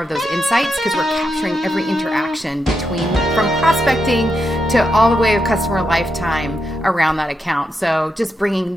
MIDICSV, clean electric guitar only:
0, 0, Header, 1, 2, 480
1, 0, Start_track
1, 0, Tempo, 500000
1, 8209, End_track
2, 0, Start_track
2, 0, Title_t, "Clean electric guitar"
2, 0, Program_c, 0, 27
2, 2555, Note_on_c, 0, 40, 77
2, 2562, Note_on_c, 0, 47, 90
2, 2824, Note_off_c, 0, 40, 0
2, 2828, Note_off_c, 0, 47, 0
2, 2857, Note_on_c, 0, 40, 73
2, 2862, Note_on_c, 0, 47, 74
2, 2999, Note_off_c, 0, 40, 0
2, 3003, Note_on_c, 0, 39, 94
2, 3004, Note_off_c, 0, 47, 0
2, 3012, Note_on_c, 0, 46, 83
2, 3022, Note_on_c, 0, 51, 99
2, 3027, Note_on_c, 0, 55, 84
2, 3032, Note_on_c, 0, 58, 108
2, 3040, Note_on_c, 0, 63, 102
2, 6524, Note_off_c, 0, 39, 0
2, 6533, Note_off_c, 0, 46, 0
2, 6543, Note_off_c, 0, 51, 0
2, 6548, Note_off_c, 0, 55, 0
2, 6553, Note_off_c, 0, 58, 0
2, 6562, Note_off_c, 0, 63, 0
2, 8209, End_track
0, 0, End_of_file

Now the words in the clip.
of those insights because we're capturing every interaction between from prospecting to all the way of customer lifetime around that account. So just bringing